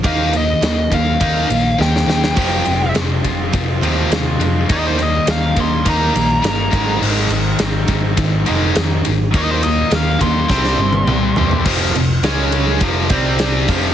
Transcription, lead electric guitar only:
X:1
M:4/4
L:1/16
Q:1/4=103
K:Fm
V:1 name="Lead electric guitar"
f2 e4 f6 g4- | g4 z12 | e c e2 f2 c'2 b8 | z16 |
e c e2 f2 c'2 c'8 | z16 |]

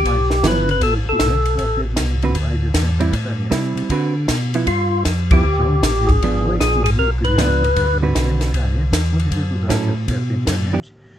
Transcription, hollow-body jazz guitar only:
X:1
M:4/4
L:1/8
Q:"Swing" 1/4=156
K:G
V:1 name="Hollow-body jazz guitar"
z2 [=F,B,E] z4 z | z3 [D,CFB] z3 [G,CE] | z2 [G,CE]2 [D,CFB] z2 [=F,B,E] | z3 [=F,B,E] z4 |
[^E,B,D]3 z3 [E,B,D] z | z [D,CFB]3 z4 | z2 [F,^CEA] z4 [E,B,DG] |]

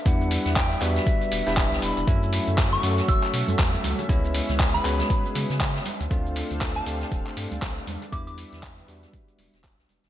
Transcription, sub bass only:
X:1
M:4/4
L:1/16
Q:"Swing 16ths" 1/4=119
K:Emix
V:1 name="Sub bass" clef=bass
E,,2 z E,,2 z E,, z3 E,,, E,,,2 B,,, E,,, E,,, | F,,2 z F,,2 z F,, z F,,, z B,, F,, E,, z C,, z | C,,2 z C,,2 z C,, z3 C, C,2 z2 D,, | D,,2 z D,,2 z D,, z D,,, z =G,, D,, =C,, z E,, z |
E,,2 z E,,2 z E,, z3 E,,, E,,,2 B,,, E,,, E,,, |]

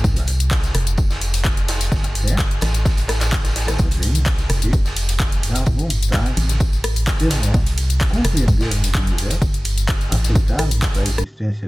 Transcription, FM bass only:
X:1
M:4/4
L:1/8
Q:1/4=128
K:Am
V:1 name="FM bass" clef=bass
C,,3 F,,,4- F,,, | G,,,3 A,,,4- A,,, | C,,3 F,,,4- F,,, | G,,,3 A,,,4- A,,, |
C,,3 F,,,4- F,,, | G,,,3 A,,,4- A,,, |]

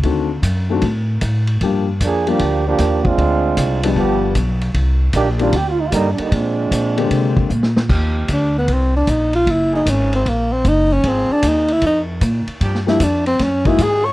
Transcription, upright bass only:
X:1
M:4/4
L:1/8
Q:"Swing" 1/4=153
K:Eb
V:1 name="Upright bass" clef=bass
D,,2 ^F,,2 =A,,2 A,,2 | G,,2 F,,2 D,,2 E,,2 | D,,2 C,,2 G,,,2 =B,,,2 | C,,2 B,,,2 D,,2 G,, z |
B,,2 B,,2 C,2 B,,2 | E,,2 D,,2 C,,2 B,,,2 | _G,,,2 A,,,2 B,,,2 G,,,2 | A,,, z E,,2 F,,2 B,, z |
G,,2 F,,2 _G,,2 A,,2 |]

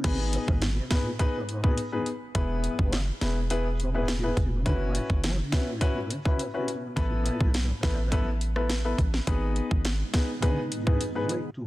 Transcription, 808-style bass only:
X:1
M:4/4
L:1/16
Q:1/4=104
K:G#phr
V:1 name="808-style bass" clef=bass
G,,,3 G,,,3 z8 z2 | E,,,3 F,,,3 E,,,8 E,,,2 | F,,,3 F,,,3 z8 z2 | A,,,3 B,,,3 A,,,8 A,,,2 |
G,,,3 G,,,3 z8 z2 |]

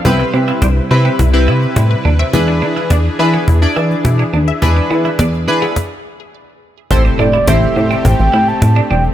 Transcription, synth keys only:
X:1
M:4/4
L:1/16
Q:1/4=105
K:Am
V:1 name="Synth keys"
[CEGB]4 z2 [CEGB]2 z [CEGB]4 z3 | [DE^GB]4 z2 [DEGB]2 z [DEGd]4 z3 | [DE^GB]4 z2 [DEGB]2 z8 | [CEGAc]3 z [CEGAc]4- [CEGAc] z6 z |]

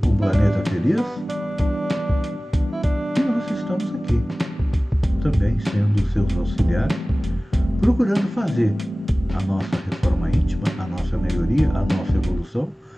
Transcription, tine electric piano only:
X:1
M:4/4
L:1/16
Q:"Swing 16ths" 1/4=96
K:Ephr
V:1 name="Tine electric piano" clef=bass
[E,G,B,D]6 z [E,G,B,D]3 [E,G,B,D]4- [E,G,B,D] z | [E,G,B,D]6 [E,G,B,D]8 z2 | [E,G,A,C]6 z [E,G,A,C]3 [E,G,A,C]4- [E,G,A,C] z | [E,G,A,C]6 [E,G,A,C]8 z2 |
[E,G,B,D]6 z [E,G,B,D]3 [E,G,B,D]4- [E,G,B,D] z |]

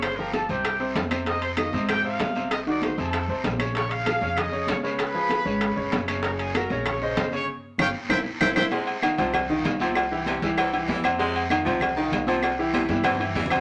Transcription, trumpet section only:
X:1
M:4/4
L:1/8
Q:1/4=194
K:Fm
V:1 name="Trumpet section"
[cc'] [Bb] [=A=a] [Gg]3 z2 | [ee'] [cc'] [ee']2 [Gg] f3 | [ee'] [=d=d'] [cc'] [=A=a]3 z2 | [dd'] f3 [ee']2 [dd'] [=B=b]- |
[=B=b]6- [Bb] z | [Bb] [Aa] [Bb]2 [dd'] [cc']2 [dd'] | z2 [dfg] z [c=eg] z [ceg] [ceg] | z8 |
z8 | z8 | z8 |]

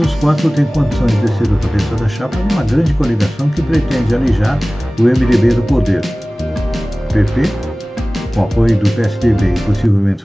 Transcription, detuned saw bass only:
X:1
M:4/4
L:1/8
Q:1/4=170
K:Gm
V:1 name="Detuned saw bass" clef=bass
z4 G,,, G,,3 | D,,3 G,,, z4 | z4 C,, G,,,3 | G,,,3 C,, z4 |
z4 E,, E,,,3 | B,,,3 E,, z4 | z4 D,, D,,,3 |]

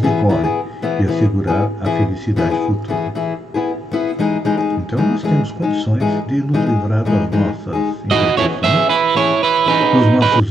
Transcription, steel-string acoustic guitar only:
X:1
M:4/4
L:1/16
Q:1/4=115
K:E
V:1 name="Steel-string acoustic guitar"
[E,B,EG] z [E,B,EG] [B,EG] z2 [E,B,EG] z [E,B,EG] z2 [B,EG] z2 [E,B,EG] z | z2 [E,B,EG] [B,EG] z2 [E,B,EG] z [E,EG] z2 [B,EG] z2 [B,EG] z | [E,G,DG] z [E,G,DG] [G,DG] z2 [E,G,DG] z [E,G,G] z2 [G,DG] z2 [E,G,DG] z | z2 [E,G,DG] [G,G] z2 [E,G,DG] z [E,G,DG] z2 [G,DG] z2 [E,DG] z |
[E,B,CG] z [E,B,CG] [B,CG] z2 [E,B,CG] z3 [E,B,CG] [B,CG] z3 [B,CG] |]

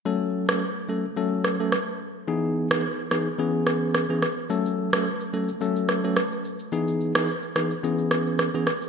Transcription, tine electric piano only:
X:1
M:4/4
L:1/16
Q:"Swing 16ths" 1/4=108
K:F#dor
V:1 name="Tine electric piano"
[F,A,CA]3 [F,A,CA] z2 [F,A,CA] z [F,A,CA]3 [F,A,CA] z4 | [E,B,DG]3 [E,B,DG] z2 [E,B,DG] z [E,B,CG]4- [E,B,CG] [E,B,CG] z2 | [F,A,CA]3 [F,A,CA] z2 [F,A,CA] z [F,A,CA]3 [F,A,CA] z4 | [E,B,DG]3 [E,B,DG] z2 [E,B,DG] z [E,B,CG]4- [E,B,CG] [E,B,CG] z2 |]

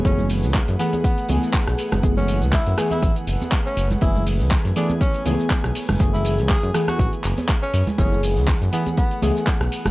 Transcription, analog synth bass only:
X:1
M:4/4
L:1/16
Q:"Swing 16ths" 1/4=121
K:F#m
V:1 name="Analog synth bass" clef=bass
F,,,3 C,, z F,, z4 C,, z2 B,,, z F,,, | z3 C,, z F,, z2 A,,, z F,,, z3 F,,, z | F,,,3 C,, z F,, z4 C,, z2 B,,, z F,,, | F,,,3 C,, z F,, z2 A,,, z F,,, z3 F,, z |
F,,,3 C,, z F,, z4 C,, z2 B,,, z F,,, |]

